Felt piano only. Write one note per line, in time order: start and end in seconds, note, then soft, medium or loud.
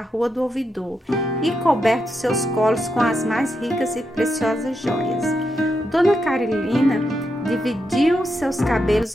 1.09 2.25 C3 medium
1.09 2.26 F3 medium
1.13 2.28 A#3 medium
1.13 2.29 F4 medium
2.27 2.99 C3 medium
2.27 2.99 F3 soft
2.27 3.00 A#3 soft
2.27 3.01 F4 medium
2.96 4.82 D#3 medium
2.96 4.83 G3 medium
3.01 4.84 A#3 medium
3.01 4.85 F4 medium
4.84 6.69 C3 medium
4.84 6.70 G3 medium
4.88 6.72 A#3 medium
4.88 6.73 D#4 medium
6.71 8.57 C3 medium
6.71 8.58 F3 medium
6.76 8.59 A3 medium
6.76 8.61 D4 medium
8.59 9.03 C3 medium
8.59 9.03 F3 medium
8.63 9.03 A#3 medium
8.63 9.03 F4 medium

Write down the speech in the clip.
Rua do Ouvidor e coberto seus colos com as mais ricas e preciosas joias. Dona Carolina dividiu seus cabelos